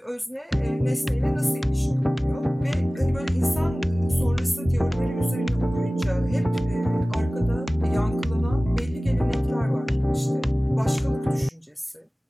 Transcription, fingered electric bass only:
0.52 0.63 C2 medium
0.80 0.91 C3 medium
1.07 1.28 C2 medium
1.35 1.46 C3 medium
1.63 1.84 C2 medium
1.90 2.01 C3 medium
2.05 2.14 C3 medium
2.17 2.28 C2 medium
2.45 2.56 C3 medium
2.60 2.69 C3 medium
2.73 2.84 F2 medium
3.00 3.11 F1 medium
3.15 muted fingered electric bass stroke soft
3.28 3.49 F2 medium
3.55 3.66 F1 medium
3.83 4.04 F2 medium
4.10 4.21 F1 medium
4.25 4.34 F1 medium
4.38 4.49 F2 medium
4.65 4.76 F1 medium
4.80 4.89 F1 medium
4.92 5.03 A#1 medium
5.20 5.31 A#2 medium
5.48 5.69 A#1 medium
5.75 5.86 A#2 medium
6.02 6.24 A#1 medium
6.30 6.41 A#2 medium
6.45 6.54 A#2 medium
6.58 6.69 A#1 medium
6.85 6.96 A#2 medium
7.00 7.09 A#2 medium
7.14 7.24 D#2 medium
7.40 7.51 A#1 medium
7.55 muted fingered electric bass stroke soft
7.67 7.89 D#2 medium
7.96 8.07 A#1 medium
8.23 8.44 D#2 medium
8.50 8.62 A#1 medium
8.66 8.75 A#1 medium
8.78 8.89 D#2 medium
9.05 9.16 A#1 medium
9.20 9.30 A#1 medium
9.33 9.44 C2 medium
9.60 9.71 C3 medium
9.88 10.09 C2 medium
10.15 10.27 C3 medium
10.44 10.64 C2 medium
10.70 10.82 C3 medium
10.85 10.95 C3 medium
10.98 11.09 C2 medium
11.26 11.37 C3 medium
11.41 11.49 C3 medium

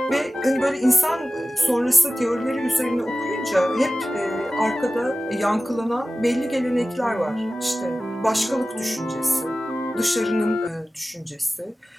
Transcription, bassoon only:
0.09 0.20 D2 medium
0.34 0.45 D2 medium
0.58 0.69 D#2 medium
0.83 0.94 D#2 medium
1.07 1.19 E2 medium
1.32 1.44 E2 medium
1.58 1.69 E2 medium
1.82 1.94 E2 medium
2.08 3.99 A2 medium
4.03 5.00 F2 medium
5.01 5.77 G2 medium
6.04 6.74 E2 medium
6.78 6.89 F2 soft
7.02 7.28 G2 medium
7.26 7.50 A2 medium
7.50 7.98 B2 medium
8.00 8.45 C3 medium
8.48 8.95 B2 medium
8.97 9.92 C3 medium
9.94 10.05 A2 medium
10.19 10.30 A2 medium
10.43 10.54 A2 medium

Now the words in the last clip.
Ve hani böyle insan e, sonrası teorileri üzerine okuyunca hep e, arkada yankılanan belli gelenekler var. İşte başkalık düşüncesi, dışarının e, düşüncesi.